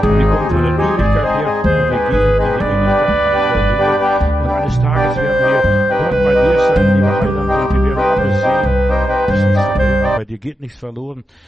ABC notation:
X:1
M:11/8
L:1/16
Q:1/4=130
K:none
V:1 name="Clarinet"
_A3 G F2 G2 d2 c2 z2 c2 B2 B2 B2 | d16- d2 z2 d2 | c6 B2 B6 c3/2 c/2 B2 G4 | G2 B2 c4 B2 c2 B2 c2 d2 c2 d2 |]
V:2 name="Trumpet"
_E3 E C2 E2 _A2 A2 z2 A2 G2 A2 G2 | B16- B2 z4 | z16 z6 | z16 z6 |]
V:3 name="Accordion"
z2 [_A,C_E_A]2 z2 [A,CEA]2 z2 [A,CEA]2 [A,CEA]2 z2 [A,CEA]2 z2 [A,CEA]2 | z2 [G,B,DG]2 z2 [G,B,DG]2 z2 [G,B,DG]2 [G,B,DG]2 z2 [G,B,DG]2 z2 [G,B,DG]2 | z2 [G,C_EG]2 z2 [G,CEG]2 z2 [G,CEG]2 [G,CEG]2 z2 [G,CEG]2 z2 [G,CEG]2 | z2 [G,C_EG]2 z2 [G,CEG]2 z2 [G,CEG]2 [G,CEG]2 z2 [G,CEG]2 z2 [G,CEG]2 |]
V:4 name="Upright bass" clef=bass
_A,,,4 _E,,4 A,,,2 z4 E,,4 A,,,4 | G,,,4 D,,4 G,,,2 z4 D,,4 B,,,4 | C,,2 z2 G,,2 z2 C,,6 G,,4 C,,4 | C,,2 z2 G,,2 z2 C,,6 G,,4 C,,4 |]